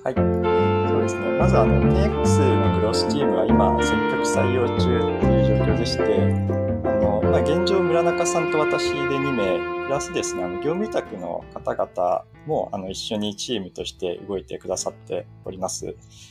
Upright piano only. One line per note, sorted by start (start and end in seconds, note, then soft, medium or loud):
0.16 0.42 A3 medium
0.16 0.42 C4 medium
0.16 0.43 F4 medium
0.16 0.43 A4 medium
0.50 0.71 A3 medium
0.50 0.71 C4 soft
0.50 0.71 F4 soft
0.50 0.71 A4 medium
0.84 1.08 A3 medium
0.84 1.08 C4 medium
0.84 1.08 F4 medium
0.84 1.09 A4 medium
1.25 1.41 A3 medium
1.25 1.41 C4 soft
1.25 1.41 F4 soft
1.25 1.41 C5 medium
1.53 1.74 A3 medium
1.53 1.75 C4 medium
1.53 1.75 F4 medium
1.53 1.75 A4 medium
1.82 2.46 D3 medium
1.82 2.08 A3 medium
1.82 2.09 D4 medium
1.82 2.09 F4 medium
1.82 2.09 A4 medium
2.16 2.37 A3 soft
2.16 2.37 D4 medium
2.16 2.37 F4 soft
2.16 2.38 A4 medium
2.50 2.66 A3 medium
2.50 2.66 D4 medium
2.50 2.66 F4 medium
2.50 2.66 A4 medium
2.92 3.07 C4 medium
2.92 3.08 D#4 medium
2.92 3.08 F4 medium
2.92 3.08 A4 medium
3.20 3.41 C4 medium
3.20 3.41 D#4 medium
3.20 3.42 F4 medium
3.20 3.42 A4 medium
3.49 4.14 D3 medium
3.49 3.75 A#3 medium
3.49 3.76 D4 medium
3.49 3.76 F4 medium
3.49 3.76 A#4 medium
3.83 4.04 A#3 medium
3.83 4.04 D4 medium
3.83 4.05 F4 medium
3.83 4.05 A#4 medium
4.17 4.43 A#3 medium
4.17 4.43 D4 medium
4.17 4.43 F4 medium
4.17 4.43 A#4 medium
4.61 4.77 A#3 medium
4.61 4.77 D4 medium
4.61 4.77 F4 soft
4.61 4.78 A4 medium
4.91 5.14 A#3 medium
4.91 5.14 D4 medium
4.91 5.14 F4 medium
4.91 5.14 A4 medium
5.22 5.95 C3 medium
5.22 5.51 C4 medium
5.22 5.51 E4 medium
5.22 5.51 G4 medium
5.22 5.52 C5 medium
5.59 5.83 C4 medium
5.59 5.84 E4 medium
5.59 5.84 G4 medium
5.59 5.84 C5 medium
5.98 6.27 C4 medium
5.98 6.28 E4 medium
5.98 6.28 G4 medium
5.98 6.28 A4 medium
6.48 6.68 C4 medium
6.48 6.68 E4 medium
6.48 6.68 G4 medium
6.48 6.69 C5 medium
6.84 7.12 C4 medium
6.84 7.12 E4 medium
6.84 7.12 G4 medium
6.84 7.12 C5 medium
7.20 11.24 F2 medium
7.20 11.22 C4 medium
7.20 11.24 F4 medium
7.20 11.25 A4 medium
7.25 11.26 C5 medium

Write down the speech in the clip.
はい。そうですね。まずあの 10X のグロスチームは今積極採用中っていう状況でして、あの、まあ、現状、村中さんと私で2名、プラスですね、あの、業務委託の方々も、あの、一緒にチームとして動いてくださっております。